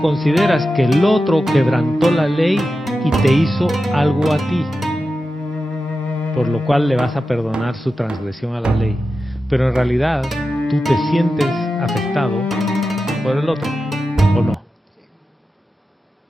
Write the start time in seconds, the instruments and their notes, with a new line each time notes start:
Already playing: cello D#3, oud D#4
0.36 oud F4, darbuka ka
0.91 cello G3, oud G4
1.47 cello D#3, oud D#4, darbuka tek, frame drum
2.01 cello D3, oud D4, darbuka tek, frame drum
2.56 cello C3, oud C4, darbuka tek, frame drum
2.83 cello B2, oud B3
3.10 upright bass G2, cello C3, oud C4, frame drum, darbuka dum
3.18 oud D4
3.24 cello C3, oud C4
3.65 cello B2, oud B3, darbuka ka
3.74 oud C4
3.80 cello B2, oud B3
4.22 cello C3, oud C4, darbuka tek, frame drum
4.30 oud D4
4.37 cello C3, oud C4
4.73 oud D4
4.78 cello D#3, oud D#4
5.89 darbuka ka
6.44 darbuka ka
6.99 darbuka tek, frame drum
7.54 darbuka tek, frame drum
8.10 frame drum
8.65 upright bass C2, darbuka dum, frame drum
9.20 darbuka ka
9.75 darbuka tek, frame drum
10.23 oud D#4
10.31 cello D3, oud D4
10.86 cello D#3, oud D#4
11.41 cello F3, oud F4, darbuka ka
11.89 oud G#4
11.97 cello G3, oud G4, darbuka ka
12.51 oud D#4, darbuka tek, frame drum
12.61 oud D#4
12.68 oud D#4
12.75 oud D#4
12.83 oud D#4
12.90 oud D#4
12.98 oud D#4
13.07 cello D3, oud D4, darbuka tek, frame drum
13.62 oud C4, darbuka tek, frame drum
13.90 cello D3, oud D4
14.18 upright bass G2, cello D#3, oud D#4, darbuka dum, frame drum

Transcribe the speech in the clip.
consideras que el otro quebrantó la ley y te hizo algo a ti, por lo cual le vas a perdonar su transgresión a la ley. Pero en realidad tú te sientes afectado por el otro, ¿o no?